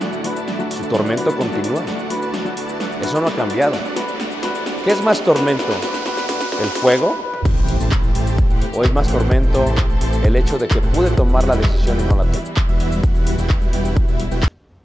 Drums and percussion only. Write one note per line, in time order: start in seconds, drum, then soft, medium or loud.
0.01 snare soft
0.01 cabasa medium
0.13 cabasa soft
0.24 open hi-hat loud
0.36 cabasa medium
0.48 snare soft
0.48 cabasa medium
0.59 cabasa soft
0.71 open hi-hat loud
0.83 cabasa medium
0.94 snare medium
0.94 cabasa medium
1.06 cabasa soft
1.17 open hi-hat loud
1.29 cabasa medium
1.41 snare medium
1.41 cabasa medium
1.52 cabasa soft
1.64 open hi-hat medium
1.76 cabasa medium
1.87 snare medium
1.87 cabasa medium
1.99 cabasa soft
2.10 open hi-hat loud
2.22 cabasa medium
2.34 snare medium
2.34 cabasa medium
2.46 cabasa soft
2.57 open hi-hat medium
2.69 cabasa medium
2.80 snare medium
2.80 cabasa medium
2.92 cabasa soft
3.03 open hi-hat medium
3.15 cabasa medium
3.27 snare medium
3.27 cabasa medium
3.39 cabasa soft
3.50 open hi-hat medium
3.62 cabasa medium
3.73 snare medium
3.73 cabasa medium
3.85 cabasa soft
3.96 snare medium
3.96 open hi-hat loud
4.08 cabasa medium
4.20 snare medium
4.20 cabasa medium
4.32 cabasa soft
4.43 snare medium
4.43 open hi-hat medium
4.55 cabasa medium
4.66 snare medium
4.66 cabasa medium
4.78 cabasa soft
4.89 snare medium
4.89 open hi-hat loud
5.01 cabasa medium
5.13 snare medium
5.13 cabasa medium
5.25 cabasa soft
5.36 snare medium
5.36 open hi-hat medium
5.48 cabasa medium
5.59 snare medium
5.59 cabasa medium
5.71 snare medium
5.71 cabasa soft
5.82 snare medium
5.82 open hi-hat loud
5.94 snare medium
5.94 cabasa medium
6.06 snare loud
6.06 cabasa medium
6.17 snare medium
6.17 cabasa soft
6.29 snare loud
6.29 open hi-hat medium
6.41 snare medium
6.41 cabasa medium
6.52 snare loud
6.52 cabasa medium
6.64 snare medium
6.64 cabasa soft
6.75 snare loud
6.75 open hi-hat loud
6.87 snare medium
6.87 cabasa medium
6.99 high tom medium
7.10 high tom medium
7.34 mid tom medium
7.45 kick loud
7.45 crash loud
7.45 cabasa medium
7.57 cabasa soft
7.69 open hi-hat loud
7.80 cabasa medium
7.92 kick loud
7.92 clap loud
7.92 cabasa medium
8.04 cabasa soft
8.15 open hi-hat medium
8.27 cabasa medium
8.38 kick loud
8.38 cabasa medium
8.50 cabasa soft
8.62 open hi-hat loud
8.73 cabasa medium
8.85 kick loud
8.85 clap loud
8.85 cabasa medium
8.97 cabasa soft
9.08 open hi-hat medium
9.20 cabasa medium
9.31 kick loud
9.31 cabasa medium
9.43 cabasa soft
9.55 open hi-hat loud
9.66 cabasa medium
9.78 kick loud
9.78 clap loud
9.78 cabasa medium
9.90 cabasa soft
10.01 open hi-hat loud
10.13 cabasa medium
10.24 kick loud
10.24 cabasa medium
10.36 cabasa soft
10.48 open hi-hat loud
10.59 cabasa medium
10.71 kick loud
10.71 clap loud
10.71 cabasa medium
10.83 cabasa soft
10.94 open hi-hat medium
11.06 cabasa medium
11.17 kick loud
11.17 cabasa medium
11.29 cabasa soft
11.41 open hi-hat loud
11.52 cabasa medium
11.64 kick loud
11.64 clap loud
11.64 cabasa medium
11.76 cabasa soft
11.87 open hi-hat loud
11.99 cabasa medium
12.10 kick loud
12.10 cabasa medium
12.22 cabasa soft
12.34 open hi-hat loud
12.45 cabasa medium
12.57 kick loud
12.57 clap loud
12.57 cabasa medium
12.69 cabasa soft
12.80 open hi-hat loud
12.92 cabasa medium
13.03 kick loud
13.03 cabasa medium
13.15 cabasa soft
13.27 open hi-hat loud
13.38 cabasa medium
13.50 kick loud
13.50 clap loud
13.50 cabasa medium
13.62 cabasa soft
13.73 open hi-hat loud
13.85 cabasa medium
13.97 kick loud
13.97 cabasa medium
14.08 cabasa soft
14.20 open hi-hat loud
14.31 cabasa medium
14.43 kick loud
14.43 clap loud
14.43 cabasa medium